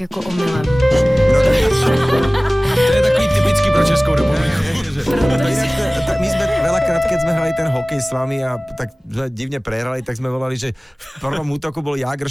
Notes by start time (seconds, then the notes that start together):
0.11 snare
0.20 snare
0.29 snare
0.37 G4, snare
0.46 snare
0.55 mid tom
0.64 C2 B4, ride
0.80 C5, kick, ride
0.90 B1 E3 A3 D4 G4 C5, hi-hat pedal
1.06 ride
1.17 G1 C5, ride
1.43 E3 A3 D4 G4 D5, hi-hat pedal, ride
1.60 A4, kick, ride
1.70 E1 G4, ride
1.86 E3 A3 D4 G4 C5
1.97 hi-hat pedal, ride
2.12 G3 C4 F4 G4 B4 E5
2.23 G1, ride
2.50 G4, hi-hat pedal, ride
2.65 B1, ride
2.76 E1 B4, ride
2.93 C5, kick, ride
3.03 hi-hat pedal
3.19 D5, kick, ride
3.31 G1, ride
3.59 hi-hat pedal, ride
3.76 E3 A3 D4 G4 C5, ride
3.87 C2, ride
4.17 E3 A3 D4 G4 C5, hi-hat pedal, ride
4.36 B1, ride
4.49 G1
4.83 hi-hat pedal, ride
5.06 D3 G3 C4 F4 B4, ride
5.20 C2 C3 G3 D4 E4 B4 E5, kick, crash
5.44 cymbal swell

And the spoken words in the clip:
jako omylem. No to, To je takový typický pro Českou republiku. že, Protože- to inak, to, to, my sme veľakrát, keď sme hrali ten hokej s vami a tak sme divne prehrali, tak sme volali, že v prvom útoku bol Jágr